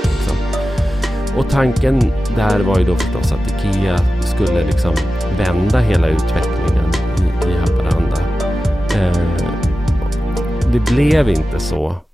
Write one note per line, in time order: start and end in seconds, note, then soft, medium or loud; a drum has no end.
0.04 0.75 G1 loud
0.04 11.78 F3 medium
0.04 11.78 G3 medium
0.04 3.94 A#3 medium
0.04 11.78 D4 medium
0.04 1.99 G4 medium
0.04 kick loud
0.04 closed hi-hat medium
0.04 crash loud
0.29 closed hi-hat medium
0.53 1.97 D5 medium
0.53 closed hi-hat medium
0.78 1.72 G1 loud
0.78 kick medium
0.78 closed hi-hat medium
1.02 snare loud
1.02 closed hi-hat medium
1.27 closed hi-hat medium
1.52 closed hi-hat medium
1.76 2.00 G1 loud
1.76 kick medium
1.76 closed hi-hat medium
2.01 2.72 G1 loud
2.01 3.96 A5 medium
2.01 kick loud
2.01 closed hi-hat medium
2.25 closed hi-hat medium
2.50 3.94 A#4 medium
2.50 closed hi-hat medium
2.75 3.22 A#1 loud
2.75 kick medium
2.75 closed hi-hat medium
2.99 snare loud
2.99 closed hi-hat medium
3.24 3.95 G1 loud
3.24 kick loud
3.24 closed hi-hat medium
3.48 closed hi-hat medium
3.73 closed hi-hat medium
3.98 4.68 A#1 loud
3.98 11.78 A#3 medium
3.98 9.84 G4 medium
3.98 kick loud
3.98 closed hi-hat medium
4.22 closed hi-hat medium
4.47 5.90 C5 medium
4.47 closed hi-hat medium
4.71 5.66 A#1 loud
4.71 kick medium
4.71 closed hi-hat medium
4.96 snare loud
4.96 closed hi-hat medium
5.21 closed hi-hat medium
5.45 closed hi-hat medium
5.70 5.93 A#1 loud
5.70 kick medium
5.70 closed hi-hat medium
5.94 6.65 A#1 loud
5.94 kick loud
5.94 closed hi-hat medium
6.19 closed hi-hat medium
6.42 7.37 A#4 medium
6.42 closed hi-hat medium
6.68 7.15 A#1 loud
6.68 kick medium
6.68 closed hi-hat medium
6.93 snare loud
6.93 closed hi-hat medium
7.17 7.65 A#1 loud
7.17 kick loud
7.17 closed hi-hat medium
7.42 7.65 A4 medium
7.42 closed hi-hat medium
7.66 7.90 A#1 loud
7.66 7.90 A#4 medium
7.66 kick medium
7.66 closed hi-hat medium
7.91 8.62 G1 loud
7.91 kick loud
7.91 closed hi-hat medium
8.16 closed hi-hat medium
8.40 9.84 D5 medium
8.40 closed hi-hat medium
8.65 9.59 G1 loud
8.65 kick medium
8.65 closed hi-hat medium
8.89 snare loud
8.89 closed hi-hat medium
9.14 closed hi-hat medium
9.39 closed hi-hat medium
9.63 9.87 G1 loud
9.63 kick medium
9.63 closed hi-hat medium
9.88 10.59 G1 loud
9.88 11.78 F4 medium
9.88 kick loud
9.88 closed hi-hat medium
10.12 closed hi-hat medium
10.37 11.78 A#4 medium
10.37 closed hi-hat medium
10.61 11.09 A#1 loud
10.61 kick medium
10.61 closed hi-hat medium
10.86 snare loud
10.86 closed hi-hat medium
11.11 11.78 G1 loud
11.11 kick loud
11.11 closed hi-hat medium
11.35 closed hi-hat medium
11.60 closed hi-hat medium